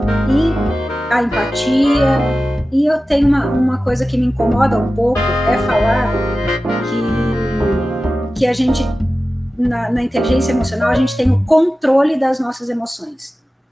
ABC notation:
X:1
M:4/4
L:1/8
Q:"Swing" 1/4=187
K:Bbdor
V:1 name="Saxophone section"
[_G,CEB] [E,B,C_G]3 [B,EGc] [G,CEB]2 z | [A,=DF_c] [=A,E^F=c]2 [_C=F_A=d] [=C^F=Ae] [A,EFc]3 | z8 | z8 |
[CFAe]3 [A,EFc]2 [A,EFB]2 [A,EFc] | [A,=DFc] [A,DFB] [F,CDA] [F,CDG]2 [A,CDF]3- | [A,C=DF]3 z4 z | z8 |
z8 |]
V:2 name="Grand piano"
[A,B,CE_G]2 z [A,B,CEG] z4 | z4 z [=A,_C=CE^F] z2 | z4 z [F,B,DEG] z2 | z3 [=E,B,C^D^G] z [E,B,CD_G] z2 |
z2 [F,A,CEG] z3 [F,A,CEG] z | z [A,B,C=DF] z4 z [_D,F,B,EG]- | [D,F,B,EG]2 [F,B,DEG] z3 [F,B,DEB] z | z6 z [F,B,DEG]- |
[F,B,DEG]2 z e d z3 |]
V:3 name="Grand piano" clef=bass
z8 | z8 | z8 | z8 |
z8 | z8 | z8 | z8 |
[F,G,D] z6 z |]
V:4 name="Upright bass" clef=bass
A,,,4 E,,4 | =A,,,3 z C,,4 | E,,3 =D,, B,,,2 G,,2 | C,,4 ^G,,,4 |
F,,,2- (3F,,, A,,, _F,,, A,,,4 | B,,,4 F,,,3 =D,, | E,,2 =D,,2 B,,,2 _F,,,2 | F,,,3 z B,,,2 _F,,2 |
E,,2 F,,2 B,,2 G,, z |]